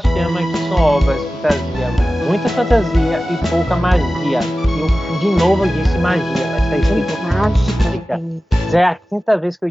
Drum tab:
CC |----------------|----------------|----------------|----------------|
HH |o---o---o---o---|o---o---o---o---|o---o---o---o---|o---o-----------|
SD |----o-------o---|----o-------o---|----o-------o---|----o---o-o----o|
T2 |----------------|----------------|----------------|------------oo--|
BD |o-----o-o-------|o-----o-o-------|o-----o-o-------|o-----o-o-----o-|

CC |------x---------|
HH |----------------|
SD |o---------------|
T2 |----------------|
BD |o-----o---------|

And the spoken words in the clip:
chama que são obras que traziam muita fantasia e pouca magia. Eu, de novo, disse magia, mas está escrito... É mágica, É a quinta vez que eu